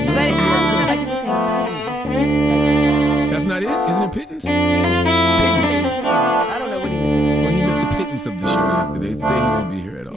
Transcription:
0.00 1.08 D2 loud
0.08 0.19 F4 loud
0.20 0.28 F4 medium
0.27 0.89 E4 loud
0.44 0.85 F3 medium
0.44 0.84 A3 medium
0.44 0.85 D4 medium
0.88 1.06 D4 loud
1.07 1.25 C4 medium
1.24 1.64 F3 medium
1.24 1.65 A3 medium
1.24 1.65 B3 medium
1.24 1.68 B3 medium
1.67 1.89 A3 medium
1.87 2.06 B3 medium
2.05 3.48 D2 loud
2.05 4.01 D4 loud
2.84 3.24 F3 medium
2.84 3.24 A3 medium
2.84 3.24 F4 medium
3.63 4.03 F3 loud
3.63 4.04 A3 medium
3.63 4.04 B3 loud
4.44 5.87 F2 loud
4.44 4.86 D4 loud
4.84 5.04 F4 loud
5.05 5.65 E4 loud
5.22 5.63 F3 medium
5.22 5.63 A3 medium
5.22 5.63 C4 medium
5.63 5.85 D4 loud
5.84 6.03 C4 loud
6.02 6.42 F3 medium
6.02 6.42 A3 medium
6.02 6.44 B3 loud
6.02 6.43 D4 loud
6.43 6.67 A3 medium
6.65 6.85 C4 medium
6.83 7.79 D2 loud
6.83 8.82 D4 medium
7.62 8.02 F3 medium
7.62 8.03 A3 medium
7.62 8.02 D4 medium
8.41 8.78 C2 loud
8.41 8.82 F3 medium
8.41 8.81 A3 medium
8.41 8.82 D4 loud
8.82 9.18 D2 medium
9.21 9.59 D2 medium
9.21 9.58 F3 medium
9.21 9.59 A3 medium
9.21 9.58 D4 medium
9.21 9.59 D4 medium

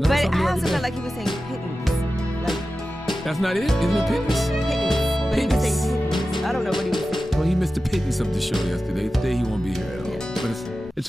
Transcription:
0.03 1.68 E1 medium
0.03 3.64 B2 medium
0.03 3.64 E3 medium
0.03 1.87 E3 medium
0.03 3.64 G#3 medium
0.03 5.46 E4 medium
0.03 1.83 E4 medium
0.03 1.83 G#4 medium
0.03 1.83 B4 medium
0.03 kick loud
0.03 closed hi-hat medium
0.34 2.18 E4 medium
0.64 1.82 B3 medium
0.64 snare medium
0.64 closed hi-hat medium
0.96 1.83 G#4 medium
1.25 1.86 B2 medium
1.25 snare medium
1.25 closed hi-hat medium
1.86 3.50 B1 medium
1.86 3.68 E3 medium
1.86 3.64 E4 medium
1.86 3.65 G#4 medium
1.86 3.65 B4 medium
1.86 kick loud
1.86 closed hi-hat medium
2.18 3.65 E4 medium
2.47 3.65 B3 medium
2.47 snare medium
2.47 closed hi-hat medium
2.79 3.65 G#4 medium
3.08 3.68 B2 medium
3.08 snare medium
3.08 closed hi-hat medium
3.68 4.23 A1 medium
3.68 4.90 A2 medium
3.68 5.49 C#3 medium
3.68 5.49 E3 medium
3.68 4.29 E3 medium
3.68 7.29 A3 medium
3.68 3.99 C#4 medium
3.68 5.16 E4 medium
3.68 5.48 E4 medium
3.68 5.17 A4 medium
3.68 4.61 A4 medium
3.68 3.88 B4 medium
3.68 5.17 C#5 medium
3.68 kick loud
3.68 closed hi-hat medium
3.89 4.07 E5 medium
4.00 5.47 C#4 medium
4.08 4.28 B4 loud
4.28 4.80 B1 medium
4.28 5.51 E3 medium
4.28 4.49 E5 medium
4.28 snare medium
4.28 closed hi-hat medium
4.50 5.67 E5 loud
4.61 6.43 A4 medium
4.89 5.41 C#2 medium
4.89 5.47 A2 medium
4.89 snare medium
4.89 closed hi-hat medium
5.21 5.51 E4 medium
5.21 5.49 A4 medium
5.21 5.51 C#5 medium
5.50 7.14 D2 medium
5.50 7.29 D3 medium
5.50 7.31 D3 medium
5.50 7.31 F#3 medium
5.50 6.99 F#4 medium
5.50 7.31 F#4 medium
5.50 6.99 A4 medium
5.50 7.00 D5 medium
5.50 kick loud
5.50 closed hi-hat medium
5.82 8.23 A3 medium
6.11 7.29 F#3 medium
6.11 snare medium
6.32 snare medium
6.43 9.15 F#4 medium
6.72 7.29 A2 medium
6.72 snare medium
6.92 snare loud
7.01 7.31 F#4 medium
7.01 7.31 A4 soft
7.01 7.32 D5 medium
7.12 snare medium
7.32 7.87 D2 medium
7.32 9.11 D3 medium
7.32 9.11 F#4 medium
7.32 9.11 A4 medium
7.32 9.11 D5 medium
7.32 kick loud
7.32 ride medium
7.64 8.54 D4 medium
7.92 8.44 G1 medium
7.92 8.53 F#3 medium
7.92 ride medium
8.24 9.15 A3 medium
8.53 9.05 A1 medium
8.53 9.11 F#3 medium
8.53 9.44 D4 medium
8.53 snare medium
8.53 ride medium
9.14 10.78 B1 medium
9.14 10.34 B2 medium
9.14 10.91 F#4 medium
9.14 10.91 B4 medium
9.14 10.91 D5 medium
9.14 kick loud
9.14 ride medium
9.45 10.91 D4 medium
9.75 10.91 F#3 medium
9.75 ride medium
10.05 10.20 A3 medium
10.20 10.91 B3 soft
10.35 10.66 B2 medium
10.35 snare medium
10.35 ride medium
10.65 10.91 A2 medium

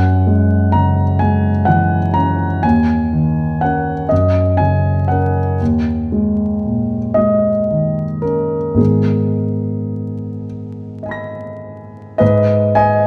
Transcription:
0.00 2.61 F#2 soft
0.00 0.73 F#5 medium
0.27 1.02 G#3 soft
0.72 1.49 C#3 soft
0.72 1.20 A#5 medium
1.19 1.97 G#3 soft
1.19 1.67 G#5 medium
1.65 2.44 E3 soft
1.65 2.14 F#5 medium
2.14 2.64 C#4 soft
2.14 2.63 A#5 medium
2.63 4.07 D#2 soft
2.63 3.61 G#5 medium
3.13 3.91 D#3 soft
3.61 4.07 C#4 soft
3.61 4.08 A#4 soft
3.61 4.10 F#5 medium
4.09 5.56 F#2 soft
4.09 4.59 D#5 medium
4.57 5.39 C#3 soft
4.57 5.08 G#5 medium
5.08 5.56 C#4 soft
5.08 5.57 A#4 soft
5.08 5.59 F#5 medium
5.61 8.76 D#2 soft
6.12 6.96 G#3 soft
6.65 7.50 A#2 soft
7.14 8.02 G#3 soft
7.14 8.23 D#5 medium
7.71 8.57 D#3 soft
8.22 8.79 C#4 soft
8.22 8.77 A#4 medium
8.75 12.14 G#2 soft
8.75 12.15 D#3 soft
8.75 12.15 G#3 soft
8.75 12.16 B3 soft
8.75 10.46 G#4 medium
8.75 12.16 A#4 soft
11.03 12.17 D#5 soft
11.03 12.18 G#5 soft
11.09 12.20 B5 soft
11.09 12.21 A#6 soft
12.18 13.06 G#2 soft
12.18 12.73 B4 soft
12.18 12.75 D#5 medium
12.75 13.06 D#5 medium
12.75 13.06 G#5 medium

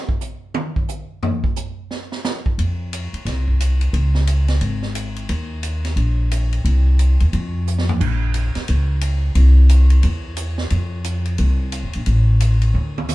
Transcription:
0.09 kick medium
0.21 hi-hat pedal medium
0.54 high tom medium
0.76 kick medium
0.88 hi-hat pedal medium
1.23 floor tom medium
1.44 kick medium
1.56 hi-hat pedal medium
1.91 snare soft
2.12 snare soft
2.24 snare medium
2.24 hi-hat pedal medium
2.46 kick medium
2.58 3.10 F2 medium
2.58 ride medium
2.93 hi-hat pedal soft
2.93 ride medium
3.13 muted upright bass stroke soft
3.13 ride soft
3.25 3.90 C2 medium
3.25 snare soft
3.25 ride medium
3.48 kick soft
3.60 hi-hat pedal medium
3.60 ride medium
3.81 ride soft
3.93 4.58 C#2 medium
3.93 ride medium
4.15 snare soft
4.27 hi-hat pedal medium
4.27 ride medium
4.48 snare soft
4.48 ride soft
4.61 5.26 G#1 medium
4.61 ride medium
4.82 snare soft
4.95 hi-hat pedal medium
4.95 ride medium
5.16 ride soft
5.29 5.94 D#2 medium
5.29 ride medium
5.63 hi-hat pedal medium
5.63 ride medium
5.85 snare soft
5.85 ride soft
5.96 6.61 A#1 medium
5.96 ride soft
6.31 hi-hat pedal medium
6.31 ride medium
6.53 ride soft
6.65 7.16 C2 medium
6.65 ride medium
6.99 hi-hat pedal medium
6.99 ride medium
7.20 7.32 D#2 medium
7.20 ride soft
7.33 7.97 F2 medium
7.33 ride soft
7.67 hi-hat pedal medium
7.78 snare medium
7.89 floor tom medium
8.00 8.51 A#1 medium
8.00 kick medium
8.00 crash medium
8.34 hi-hat pedal soft
8.34 ride medium
8.55 muted upright bass stroke soft
8.55 snare soft
8.55 ride soft
8.68 9.33 C#2 medium
8.68 ride medium
9.01 hi-hat pedal soft
9.01 ride medium
9.35 10.00 C2 medium
9.35 ride medium
9.69 hi-hat pedal medium
9.69 ride medium
9.90 ride soft
10.03 10.68 E2 medium
10.03 ride medium
10.37 hi-hat pedal medium
10.37 ride medium
10.58 snare medium
10.70 11.35 F2 medium
10.70 ride medium
11.04 hi-hat pedal medium
11.04 ride medium
11.25 ride soft
11.38 11.81 C2 medium
11.38 ride medium
11.72 hi-hat pedal soft
11.72 ride medium
11.84 11.94 D#2 medium
11.93 12.06 A#1 medium
11.93 ride soft
12.06 12.71 A1 medium
12.06 ride medium
12.40 hi-hat pedal medium
12.40 ride medium
12.62 ride soft
12.74 13.14 D2 medium
12.74 high tom soft
12.98 high tom medium
13.09 hi-hat pedal medium
13.09 high tom medium

